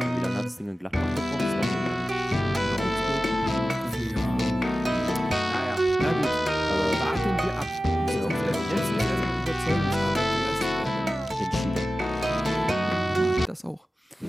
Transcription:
Already playing: upright bass B2, trumpet D#5
0.01 cuban tres D#4, muted steel-string acoustic guitar stroke, high bongo, long guiro, claves
0.24 cuban tres B4, high bongo
0.93 upright bass E2, steel-string acoustic guitar B2 D3 G3 B3 E4, trumpet D4, high bongo, long guiro, claves
1.16 steel-string acoustic guitar G3 B3 E4, cuban tres E4, trumpet E4, high bongo
1.39 steel-string acoustic guitar B2 D3 G3 B3 E4, cuban tres B4, high bongo, short guiro
1.62 upright bass B1, steel-string acoustic guitar G3 B3 E4, cuban tres E4, trumpet F#4, high bongo, short guiro, claves
1.86 muted steel-string acoustic guitar stroke, high bongo, long guiro
2.09 trumpet F#4, cuban tres G4, high bongo
2.31 upright bass F#1, steel-string acoustic guitar B2 D3 G3 B3 E4, trumpet G4, high bongo, low bongo, short guiro, claves
2.54 steel-string acoustic guitar G3 B3 E4, cuban tres E4, trumpet B4, short guiro
2.77 steel-string acoustic guitar E3 A3 C4 E4, cuban tres E4, trumpet A4, high bongo, long guiro
3.01 steel-string acoustic guitar A3 C4 E4, high bongo
3.24 steel-string acoustic guitar E3 A3 C4 E4, cuban tres A4, high bongo, short guiro, claves
3.46 upright bass C2, steel-string acoustic guitar A3 C4 E4, trumpet E4, high bongo, short guiro
3.70 cuban tres E5, muted steel-string acoustic guitar stroke, high bongo, long guiro, claves
3.93 upright bass C2, cuban tres A4, high bongo
4.16 upright bass B1, steel-string acoustic guitar E3 A3 C4 E4, high bongo, low bongo, short guiro
4.39 steel-string acoustic guitar A3 C4 E4, cuban tres A4, short guiro
4.62 steel-string acoustic guitar B2 D#3 A3 B3 F#4, trumpet D#4, high bongo, long guiro, claves
4.85 steel-string acoustic guitar A3 B3 F#4, cuban tres D#4, trumpet E4, high bongo
5.08 steel-string acoustic guitar B2 D#3 A3 B3 F#4, cuban tres A4, high bongo, short guiro
5.30 upright bass F#2, steel-string acoustic guitar A3 B3 F#4, cuban tres D#4, trumpet F#4, high bongo, short guiro, claves
5.54 muted steel-string acoustic guitar stroke, high bongo, long guiro
5.77 cuban tres F#4, trumpet F#4, high bongo
5.99 upright bass D#2, steel-string acoustic guitar B2 D#3 A3 B3 F#4, trumpet G4, high bongo, low bongo, short guiro, claves
6.23 steel-string acoustic guitar A3 B3 F#4, cuban tres D#4, trumpet B4, short guiro
6.46 steel-string acoustic guitar D#3 A#3 D#4 G4, cuban tres D#4, trumpet A#4, high bongo, long guiro
6.69 steel-string acoustic guitar A#3 D#4 G4, high bongo
6.92 steel-string acoustic guitar D#3 A#3 D#4 G4, cuban tres G4, high bongo, short guiro, claves
7.15 upright bass A#1, steel-string acoustic guitar A#3 D#4 G4, trumpet F#4, high bongo, short guiro
7.38 cuban tres D#5, muted steel-string acoustic guitar stroke, high bongo, long guiro, claves
7.61 upright bass D#2, cuban tres G4, high bongo
7.84 upright bass E2, steel-string acoustic guitar D#3 A#3 D#4 G4, high bongo, low bongo, short guiro
8.07 steel-string acoustic guitar A#3 D#4 G4, cuban tres B4, short guiro
8.30 steel-string acoustic guitar B2 D3 G3 B3 E4, trumpet D4, high bongo, long guiro, claves
8.53 steel-string acoustic guitar G3 B3 E4, cuban tres E4, trumpet E4, high bongo
8.76 steel-string acoustic guitar B2 D3 G3 B3 E4, cuban tres B4, high bongo, short guiro
8.99 upright bass B1, steel-string acoustic guitar G3 B3 E4, cuban tres E4, trumpet F#4, high bongo, short guiro, claves
9.22 muted steel-string acoustic guitar stroke, high bongo, long guiro
9.46 trumpet F#4, cuban tres G4, high bongo
9.68 upright bass F#1, steel-string acoustic guitar B2 D3 G3 B3 E4, trumpet G4, high bongo, low bongo, short guiro, claves
9.91 steel-string acoustic guitar G3 B3 E4, cuban tres E4, trumpet B4, short guiro
10.15 steel-string acoustic guitar E3 A3 C4 E4, cuban tres E4, trumpet A4, high bongo, long guiro
10.38 steel-string acoustic guitar A3 C4, high bongo
10.61 steel-string acoustic guitar E3 A3 C4 E4, trumpet F#4, cuban tres A4, high bongo, short guiro, claves
10.84 upright bass C2, steel-string acoustic guitar A3 C4 E4, trumpet E4, high bongo, short guiro
11.07 cuban tres E5, muted steel-string acoustic guitar stroke, high bongo, long guiro, claves
11.30 upright bass C2, cuban tres A4, high bongo
11.52 upright bass B1, steel-string acoustic guitar E3 A3 C4 E4, high bongo, low bongo, short guiro
11.76 steel-string acoustic guitar A3 C4 E4, cuban tres A4, short guiro
11.99 steel-string acoustic guitar B2 D#3 A3 B3 F#4, trumpet D#4, high bongo, long guiro, claves
12.22 steel-string acoustic guitar A3 B3 F#4, cuban tres D#4, trumpet E4, high bongo
12.45 steel-string acoustic guitar B2 D#3 A3 B3 F#4, cuban tres A4, high bongo, short guiro
12.68 upright bass F#2, steel-string acoustic guitar A3 B3 F#4, cuban tres D#4, trumpet F#4, high bongo, short guiro, claves
12.91 muted steel-string acoustic guitar stroke, high bongo, long guiro
13.15 cuban tres F#4, high bongo
13.37 upright bass D#2, steel-string acoustic guitar B2 D#3 A3 B3 F#4, trumpet F#4, high bongo, low bongo, short guiro, claves

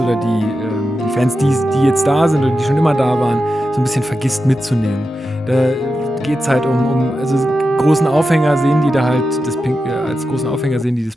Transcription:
Already playing: steel-string acoustic guitar G#2 G#3 C#4 F4, trombone F4
0.01 steel-string acoustic guitar F3
0.21 steel-string acoustic guitar C#4
0.40 steel-string acoustic guitar C3 A#3, trombone D#4
0.70 steel-string acoustic guitar G4
0.99 steel-string acoustic guitar D#3 A#3, trombone F4
1.19 steel-string acoustic guitar D#4
1.36 steel-string acoustic guitar G2, trombone G4
1.68 steel-string acoustic guitar D#4
1.96 steel-string acoustic guitar D#3
2.16 steel-string acoustic guitar D#4
2.32 steel-string acoustic guitar G#2, trombone G#4
2.36 steel-string acoustic guitar D#3 C4 D#4
2.65 steel-string acoustic guitar D#4
2.94 steel-string acoustic guitar D#3 C4
3.13 steel-string acoustic guitar D#4
3.32 steel-string acoustic guitar G#2
3.62 steel-string acoustic guitar D#4
3.89 steel-string acoustic guitar D#3
4.09 steel-string acoustic guitar D#4
4.28 steel-string acoustic guitar G#2 C4
4.58 steel-string acoustic guitar D#4
4.84 steel-string acoustic guitar D#3 C4
5.04 steel-string acoustic guitar D#4
5.24 steel-string acoustic guitar G#2
5.52 steel-string acoustic guitar G#4
5.80 steel-string acoustic guitar D#3, trombone A#3
6.02 steel-string acoustic guitar D#4
6.21 steel-string acoustic guitar D#3, trombone A#3
6.51 steel-string acoustic guitar G4
6.79 steel-string acoustic guitar A#3
7.00 steel-string acoustic guitar D#4
7.11 trombone F4
7.15 trombone G4
7.20 steel-string acoustic guitar D#4
7.49 steel-string acoustic guitar D#4
7.78 steel-string acoustic guitar D#4
7.96 steel-string acoustic guitar D#4
8.11 trombone F4
8.16 steel-string acoustic guitar D#3
8.44 steel-string acoustic guitar D#4
8.72 steel-string acoustic guitar A#3
8.88 trombone D#4
8.93 steel-string acoustic guitar D#4
9.12 steel-string acoustic guitar G4
9.42 steel-string acoustic guitar G4
9.59 trombone G#4
9.65 trombone G4
9.70 steel-string acoustic guitar D#4
9.89 steel-string acoustic guitar D#4
10.04 steel-string acoustic guitar D#3, trombone D#4
10.38 steel-string acoustic guitar G4

